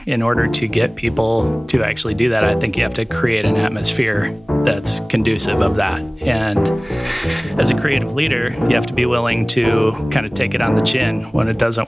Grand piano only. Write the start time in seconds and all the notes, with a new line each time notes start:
0.34 D2 D3 F3 A3 F4
0.69 A1 A2
1.05 D2 D3
1.38 D#2 D#3 A3 B3 F#4
1.73 D#2 D#3
2.07 D#2 D#3
2.41 E2 E3 G3 B3 G4
2.75 B1 B2
3.10 E2 E3
3.44 A1 A2 F3 A3 D4 A4
3.78 A1 A2
4.13 A1 A2
4.49 D2 D3 F3 A3 D4 A4
4.85 A1 A2
5.20 D2 D3
5.41 C2 C#2
5.49 D2 D#3 A3
5.53 D#2 B3 F#4
5.89 D#2 D#3
6.21 D#2 D#3
6.56 E2 E3 G3 B3 G4
6.90 B1 B2
7.24 E2 E3
7.44 F#1
7.49 G1
7.53 G#1 A1 A2 D3 F3
7.58 A3 F4
7.93 A1 A2
8.27 A1 A2
8.48 G1
8.53 G#1
8.57 A1 D3 F3
8.61 A#1 A#2 A#3 F4
8.96 F1 F2
9.31 A#1 A#2
9.64 G1 G2 D3 G3 A#3 F4
9.99 D2 D3
10.33 G1 G2
10.54 F#1 G1
10.63 G#1
10.67 A1 A2 D3 F3 A3 F4
11.01 A1 A2
11.35 E1 E2
11.55 B1
11.60 C2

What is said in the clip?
In order to get people to actually do that, I think you have to create an atmosphere that's conducive of that. And as a creative leader, you have to be willing to kind of take it on the chin when it doesn't